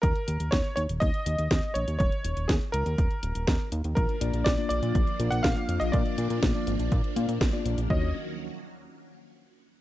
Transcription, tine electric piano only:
\new Staff \with { instrumentName = "Tine electric piano" } { \time 4/4 \key bes \phrygian \tempo 4 = 122 r1 | r1 | r8 <bes d' f' d''>8. <bes d' f' d''>8 <bes d' f' d''>16 r8 <bes d' f' bes'>8. <bes d' f' f''>8.~ | <bes d' f' f''>8 <bes d' f' d''>8. <bes d' f' d''>8 <bes d' f' d''>16 r8 <bes d' f' f''>16 r8 <bes d' f' d''>8 r16 |
<bes ees' ges' des''>8 r2. r8 | }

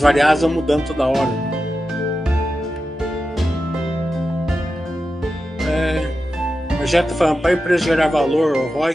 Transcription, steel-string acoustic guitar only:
\new Staff \with { instrumentName = "Steel-string acoustic guitar" } { \time 6/8 \key c \mixolydian \tempo 4. = 54 <c e g c' e' c''>8 <g c' e' c''>8 <g c' e' c''>8 <a, e a c' e' a'>8 <a c' e' a'>8 <a c' e' a'>8 | <d a d' f' a'>8 <d' f' a'>8 <a d' f' a'>8 <e g c' e' c''>8 <g c' e' c''>8 <c' e' c''>8 | <f a c' f' c''>8 <c' f' c''>8 <a c' f' c''>8 <c e g c' e' c''>8 <g c' e' c''>8 <g c' e' c''>8 | <bes, f bes d' f' bes'>8 <bes d' f' bes'>8 <bes d' f' bes'>8 <bes, f bes d' f' bes'>8 <bes d' f' bes'>8 <bes d' f' bes'>8 | }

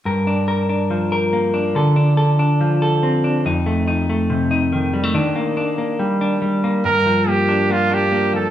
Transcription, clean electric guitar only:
\new Staff \with { instrumentName = "Clean electric guitar" } { \time 4/4 \key g \minor \tempo 4 = 141 <g, bes'>8 d'8 bes'8 d'8 f8 bes'8 bes8 d'8 | <d a'>8 d'8 a'8 d'8 f8 a'8 c'8 d'8 | <f, ees'>8 a8 ees'8 a8 c8 ees'8 ees8 g16 a16 | <ees d'>8 bes8 d'8 bes8 g8 d'8 g8 bes8 |
g,8 f8 bes8 d'8 bes8 d'8 bes8 f8 | }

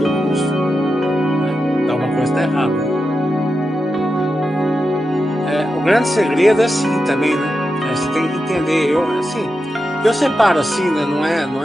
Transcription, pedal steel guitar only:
\new Staff \with { instrumentName = "Pedal steel guitar" } { \time 4/4 \key dis \phrygian \tempo 4 = 62 dis''4 b'4 gis'4. r8 | fis'8 gis'4. ais'4 b'8 cis''8 | dis''2 eis''8 dis''8 b'8. r16 | }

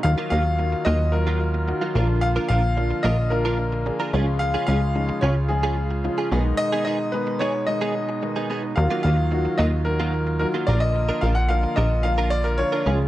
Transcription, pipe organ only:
<<
  \new Staff \with { instrumentName = "Pipe organ" } { \time 4/4 \key ees \minor \tempo 4 = 110 f'1~ | f'1~ | f'2.~ f'8 ees'8~ | ees'1 |
f'1~ | f'2.~ f'8 f'8 | }
  \new Staff \with { instrumentName = "Pipe organ" } { \clef bass \time 4/4 \key ees \minor << { ges2.~ ges8 bes8~ | bes2.~ bes8 aes8~ | aes1~ | aes1 |
ges2.~ ges8 bes8~ | bes2.~ bes8 aes8 | } \\ { ees2.~ ees8 d8~ | d2.~ d8 des8~ | des2.~ des8 ces8~ | ces1 |
ees2.~ ees8 d8~ | d2.~ d8 des8 | } >> }
>>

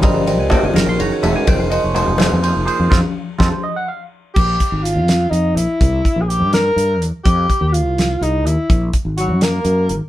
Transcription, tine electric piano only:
\new Staff \with { instrumentName = "Tine electric piano" } { \time 6/8 \key bes \dorian \tempo 4. = 83 << { bes''8. aes''16 g''16 aes''16 bes''16 c'''16 bes''16 des''16 fes''16 aes''16 | g''16 f''16 ees''16 des''16 c''4. r8 | r4 a''16 c''16 ees''16 ges''16 f''8 r8 | r2. |
r2. | r2. | r2. | } \\ { <g c' f' bes' ees''>8 <g c' f' bes' ees''>8 <g c' f' bes' ees''>8 <ees aes des' ges' bes'>8 <ees aes des' ges' des''>8 <ees aes des' ges' bes'>8 | <f bes ees' aes' c''>8 <f bes ees' aes' c''>8 <f bes ees' aes'>4 <f bes ees' aes' c''>8 <f bes ees' aes' c''>8 | <c' ees' f'>8 r8 <c' ees' f'>8 r4. | r2. |
r2. | r2. | r2. | } >> }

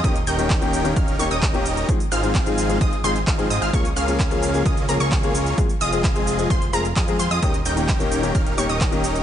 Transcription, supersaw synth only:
\new Staff \with { instrumentName = "Supersaw synth" } { \time 4/4 \key ees \mixolydian \tempo 4 = 130 <des' ees' g' bes' ees''>16 r16 <des' ees' g' bes' g''>4. <des' ees' g' bes' f''>8 <des' ees' g' bes' des''>16 <des' ees' g' bes' ees''>4~ <des' ees' g' bes' ees''>16 | r8 <c' ees' f' aes' f''>4. <c' ees' f' aes' ees''>16 r16 <c' ees' f' aes' c''>16 r16 <c' ees' f' aes' f''>8 <c' ees' f' aes' ees''>16 <c' ees' f' aes' f''>16 | <bes des' f' aes' des''>16 r16 <bes des' f' aes' f''>4. <bes des' f' aes' ees''>8 <bes des' f' aes' bes'>16 <bes des' f' aes' des''>4~ <bes des' f' aes' des''>16 | r8 <f' aes' ees''>4. <f' aes' c''>16 r16 <f' aes' bes'>16 r16 <f' aes' ees''>8 <f' aes' c''>16 <f' aes' ees''>16 |
<des' ees' g' bes' ees''>16 r16 <des' ees' g' bes' g''>4. <des' ees' g' bes' f''>8 <des' ees' g' bes' des''>16 <des' ees' g' bes' ees''>4~ <des' ees' g' bes' ees''>16 | }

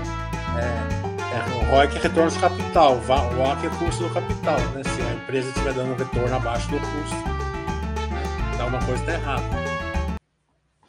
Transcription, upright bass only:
\new Staff \with { instrumentName = "Upright bass" } { \clef bass \time 4/4 \key a \phrygian \tempo 4 = 212 a,,4. e,4. g,4~ | g,4. d,4. fis,4~ | fis,4. dis,4. e,4~ | e,4. bes,4. a,4 |
a,,8 r8 a,,8 a,,8 r4. a,,8 | \key d \minor r4. a,,4. a,,4~ | a,,4. cis,4 cis,8 d,4~ | d,4. a,,4. a,,4~ |
a,,4. e,4 e,8 d,4 | }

